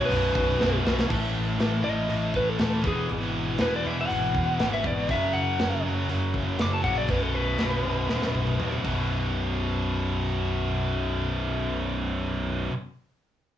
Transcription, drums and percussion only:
0.10 open hi-hat
0.35 kick
0.61 snare
0.87 snare
0.99 snare
1.10 kick, crash
1.60 snare, open hi-hat
2.10 open hi-hat
2.34 kick
2.59 snare, open hi-hat
2.84 kick
3.09 open hi-hat
3.58 snare, open hi-hat
4.10 open hi-hat
4.34 kick
4.59 snare, open hi-hat
4.84 kick
5.09 kick, open hi-hat
5.59 snare, open hi-hat
6.09 open hi-hat
6.34 kick
6.59 snare, open hi-hat
6.84 kick
7.08 kick, open hi-hat
7.58 snare, open hi-hat
8.09 snare
8.22 snare
8.35 high tom
8.47 high tom
8.60 mid tom
8.72 mid tom
8.85 kick, crash

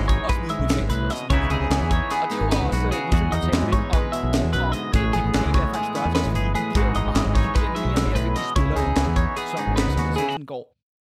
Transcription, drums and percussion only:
0.09 kick, closed hi-hat
0.29 kick, closed hi-hat
0.49 closed hi-hat
0.69 snare, closed hi-hat
0.90 closed hi-hat
1.10 snare, closed hi-hat
1.30 kick, closed hi-hat
1.50 closed hi-hat
1.71 snare, closed hi-hat
1.91 kick, closed hi-hat
2.10 snare, closed hi-hat
2.31 closed hi-hat
2.51 snare, closed hi-hat
2.72 snare, closed hi-hat
2.92 closed hi-hat
3.12 kick, closed hi-hat
3.32 closed hi-hat
3.53 snare, closed hi-hat
3.73 kick, closed hi-hat
3.93 kick, closed hi-hat
4.13 closed hi-hat
4.33 snare, closed hi-hat
4.53 closed hi-hat
4.73 closed hi-hat
4.93 kick, closed hi-hat
5.13 closed hi-hat
5.34 snare, closed hi-hat
5.54 kick, snare, closed hi-hat
5.74 closed hi-hat
5.95 snare, closed hi-hat
6.15 snare, closed hi-hat
6.35 closed hi-hat
6.55 closed hi-hat
6.75 kick, closed hi-hat
6.95 closed hi-hat
7.15 snare, closed hi-hat
7.35 kick, snare, closed hi-hat
7.55 kick, closed hi-hat
7.76 closed hi-hat
7.96 snare, closed hi-hat
8.16 closed hi-hat
8.36 snare, closed hi-hat
8.56 kick, closed hi-hat
8.76 snare, closed hi-hat
8.96 snare, closed hi-hat
9.16 kick, closed hi-hat
9.37 closed hi-hat
9.57 closed hi-hat
9.77 snare, closed hi-hat
9.97 snare, closed hi-hat
10.18 closed hi-hat

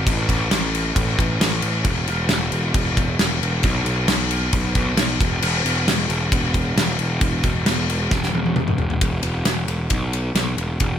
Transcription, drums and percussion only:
0.07 kick, crash
0.29 kick, crash
0.51 snare, crash
0.75 crash
0.96 kick, crash
1.19 kick, crash
1.41 snare, crash
1.62 crash
1.84 kick, crash
2.07 crash
2.29 snare, crash
2.52 crash
2.74 kick, crash
2.97 kick, crash
3.19 snare, crash
3.43 crash
3.63 kick, crash
3.86 crash
4.08 snare, crash
4.31 crash
4.53 kick, crash
4.75 kick, crash
4.97 snare, crash
5.21 kick, crash
5.42 crash
5.66 crash
5.88 snare, crash
6.10 crash
6.32 kick, crash
6.54 kick, crash
6.77 snare, crash
6.99 crash
7.21 kick, crash
7.43 kick, crash
7.66 snare, crash
7.90 crash
8.11 kick, snare
8.23 snare
8.35 high tom
8.46 high tom
8.56 mid tom
8.68 mid tom
8.78 floor tom
8.90 floor tom
9.01 kick, ride
9.23 ride
9.45 snare, ride
9.68 ride
9.90 kick, ride
10.13 ride
10.35 snare, ride
10.58 ride
10.80 kick, ride

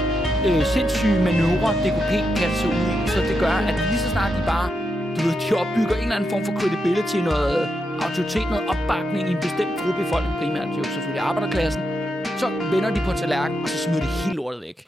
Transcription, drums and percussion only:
0.25 kick, ride
0.60 kick
0.94 snare, ride, tambourine
1.66 ride
2.36 snare, ride, tambourine
3.07 kick, snare, ride
3.25 snare
3.60 high tom
3.77 mid tom, ride
4.13 floor tom
4.31 floor tom
4.48 kick, closed hi-hat
5.19 snare, closed hi-hat
5.90 kick, closed hi-hat
6.60 snare, closed hi-hat
7.31 kick, closed hi-hat
8.01 snare, closed hi-hat
8.37 kick
8.72 kick, closed hi-hat
9.42 snare, closed hi-hat
10.13 kick, closed hi-hat
10.84 snare, closed hi-hat
11.55 kick, closed hi-hat
12.25 snare, closed hi-hat
12.95 kick, closed hi-hat
13.67 snare, closed hi-hat
14.02 kick

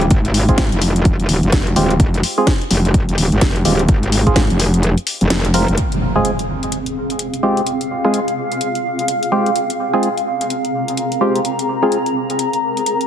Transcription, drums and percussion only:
0.01 closed hi-hat
0.11 kick, closed hi-hat
0.25 closed hi-hat
0.34 open hi-hat
0.49 kick, closed hi-hat
0.58 kick, snare, closed hi-hat
0.72 closed hi-hat
0.82 open hi-hat
0.96 closed hi-hat
1.05 kick, closed hi-hat
1.20 closed hi-hat
1.29 open hi-hat
1.43 closed hi-hat
1.52 kick, snare, closed hi-hat
1.67 closed hi-hat
1.76 open hi-hat
1.91 closed hi-hat
2.00 kick, closed hi-hat
2.14 closed hi-hat
2.23 open hi-hat
2.47 kick, snare, closed hi-hat
2.62 closed hi-hat
2.71 open hi-hat
2.85 closed hi-hat
2.94 kick, closed hi-hat
3.09 closed hi-hat
3.18 open hi-hat
3.32 closed hi-hat
3.41 kick, snare, closed hi-hat
3.56 closed hi-hat
3.65 open hi-hat
3.79 closed hi-hat
3.88 kick, closed hi-hat
4.03 closed hi-hat
4.12 open hi-hat
4.27 kick, closed hi-hat
4.36 kick, snare, closed hi-hat
4.50 closed hi-hat
4.60 open hi-hat
4.74 closed hi-hat
4.83 closed hi-hat
4.98 closed hi-hat
5.07 open hi-hat
5.21 closed hi-hat
5.30 snare, closed hi-hat
5.45 closed hi-hat
5.54 open hi-hat
5.68 closed hi-hat
5.78 closed hi-hat
5.92 closed hi-hat
6.25 closed hi-hat
6.39 closed hi-hat
6.63 closed hi-hat
6.72 closed hi-hat
6.86 closed hi-hat
7.10 closed hi-hat
7.19 closed hi-hat
7.34 closed hi-hat
7.57 closed hi-hat
7.67 closed hi-hat
7.81 closed hi-hat
8.14 closed hi-hat
8.28 closed hi-hat
8.52 closed hi-hat
8.61 closed hi-hat
8.75 closed hi-hat
8.99 closed hi-hat
9.08 closed hi-hat
9.23 closed hi-hat
9.46 closed hi-hat
9.56 closed hi-hat
9.70 closed hi-hat
10.03 closed hi-hat
10.18 closed hi-hat
10.41 closed hi-hat
10.50 closed hi-hat
10.65 closed hi-hat
10.88 closed hi-hat
10.97 closed hi-hat
11.12 closed hi-hat
11.36 closed hi-hat
11.45 closed hi-hat
11.59 closed hi-hat
11.92 closed hi-hat
12.06 closed hi-hat
12.30 closed hi-hat
12.39 closed hi-hat
12.53 closed hi-hat
12.77 closed hi-hat
12.86 closed hi-hat
13.01 closed hi-hat

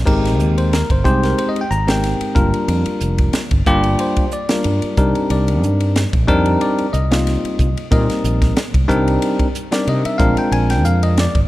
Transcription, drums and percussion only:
0.07 kick, crash
0.25 snare, ride
0.40 hi-hat pedal
0.58 ride
0.73 snare, ride
0.90 kick, ride
1.05 kick, hi-hat pedal
1.23 snare, ride
1.38 ride
1.56 ride
1.71 hi-hat pedal
1.88 snare, ride
2.04 snare, ride
2.21 ride
2.36 kick, hi-hat pedal
2.54 ride
2.68 ride
2.86 ride
3.01 hi-hat pedal
3.18 kick, ride
3.33 snare, ride
3.51 kick, ride
3.66 kick, hi-hat pedal
3.84 ride
3.99 ride
4.16 kick, ride
4.31 hi-hat pedal
4.49 snare, ride
4.64 ride
4.82 ride
4.97 kick, hi-hat pedal
5.15 ride
5.30 ride
5.48 ride
5.63 hi-hat pedal
5.80 ride
5.96 snare, ride
6.13 kick, ride
6.28 kick, hi-hat pedal
6.46 ride
6.61 ride
6.78 ride
6.94 hi-hat pedal
7.12 snare, ride
7.27 snare, ride
7.45 ride
7.59 kick, hi-hat pedal
7.77 ride
7.92 kick, ride
8.10 snare, ride
8.24 hi-hat pedal
8.42 kick, snare, ride
8.57 snare, ride
8.74 kick, ride
8.89 kick, hi-hat pedal
9.08 ride
9.22 ride
9.39 kick, ride
9.55 hi-hat pedal
9.72 snare, ride
9.87 ride
10.05 ride
10.20 kick, hi-hat pedal
10.37 ride
10.52 ride
10.70 snare, ride
10.85 hi-hat pedal
11.03 ride
11.18 snare, ride
11.35 kick, ride

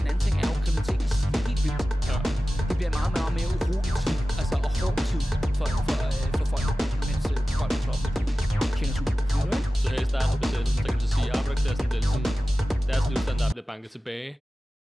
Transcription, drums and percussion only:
0.09 cross-stick, closed hi-hat
0.20 open hi-hat
0.32 closed hi-hat
0.43 kick, cross-stick, snare, closed hi-hat
0.55 closed hi-hat
0.66 open hi-hat
0.77 cross-stick, closed hi-hat
0.89 kick, closed hi-hat
1.00 snare, closed hi-hat
1.11 cross-stick, open hi-hat
1.23 closed hi-hat
1.34 kick, snare, closed hi-hat
1.45 cross-stick, closed hi-hat
1.57 open hi-hat
1.68 closed hi-hat
1.79 kick, closed hi-hat
1.91 cross-stick, closed hi-hat
2.02 open hi-hat
2.14 closed hi-hat
2.25 kick, cross-stick, snare, closed hi-hat
2.36 closed hi-hat
2.48 open hi-hat
2.59 cross-stick, closed hi-hat
2.70 kick, closed hi-hat
2.82 closed hi-hat
2.93 cross-stick, open hi-hat
3.05 closed hi-hat
3.16 kick, snare, closed hi-hat
3.27 cross-stick, closed hi-hat
3.38 open hi-hat
3.50 closed hi-hat
3.61 kick, cross-stick, closed hi-hat
3.73 closed hi-hat
3.84 open hi-hat
3.95 cross-stick, closed hi-hat
4.07 kick, snare, closed hi-hat
4.18 closed hi-hat
4.29 cross-stick, open hi-hat
4.41 closed hi-hat
4.52 kick, closed hi-hat
4.64 cross-stick, closed hi-hat
4.75 open hi-hat
4.86 closed hi-hat
4.97 kick, cross-stick, snare, closed hi-hat
5.09 closed hi-hat
5.20 open hi-hat
5.32 cross-stick, closed hi-hat
5.43 kick, closed hi-hat
5.54 closed hi-hat
5.66 cross-stick, open hi-hat
5.77 closed hi-hat
5.88 kick, snare, closed hi-hat
6.00 cross-stick, closed hi-hat
6.11 open hi-hat
6.23 closed hi-hat
6.34 kick, cross-stick, closed hi-hat
6.46 closed hi-hat
6.57 open hi-hat
6.68 cross-stick, closed hi-hat
6.79 kick, snare, closed hi-hat
6.91 closed hi-hat
7.02 cross-stick, open hi-hat
7.14 closed hi-hat
7.25 kick, closed hi-hat
7.36 cross-stick, closed hi-hat
7.48 open hi-hat
7.59 closed hi-hat
7.70 kick, cross-stick, snare, closed hi-hat
7.82 closed hi-hat
7.93 open hi-hat
8.05 cross-stick, closed hi-hat
8.16 kick, closed hi-hat
8.27 snare, closed hi-hat
8.38 cross-stick, open hi-hat
8.50 closed hi-hat
8.61 kick, snare, closed hi-hat
8.73 cross-stick, closed hi-hat
8.84 open hi-hat
8.96 closed hi-hat
9.07 kick, closed hi-hat
9.18 cross-stick, closed hi-hat
9.29 open hi-hat
9.41 closed hi-hat
9.52 kick, cross-stick, snare, closed hi-hat
9.64 closed hi-hat
9.75 open hi-hat
9.86 cross-stick, closed hi-hat
9.98 kick, closed hi-hat
10.09 closed hi-hat
10.20 cross-stick, open hi-hat
10.32 closed hi-hat
10.43 kick, snare, closed hi-hat
10.55 cross-stick, closed hi-hat
10.66 open hi-hat
10.77 closed hi-hat
10.89 kick, cross-stick, closed hi-hat
11.00 closed hi-hat
11.11 open hi-hat
11.23 cross-stick, closed hi-hat
11.34 kick, snare, closed hi-hat
11.46 closed hi-hat
11.57 cross-stick, open hi-hat
11.68 closed hi-hat
11.79 kick, closed hi-hat
11.91 cross-stick, closed hi-hat
12.02 open hi-hat
12.14 closed hi-hat
12.25 kick, cross-stick, snare, closed hi-hat
12.36 closed hi-hat
12.48 open hi-hat
12.59 cross-stick, closed hi-hat
12.70 kick, closed hi-hat
12.82 closed hi-hat
12.93 cross-stick, open hi-hat
13.05 closed hi-hat
13.16 kick, snare, closed hi-hat
13.27 cross-stick, closed hi-hat
13.39 open hi-hat

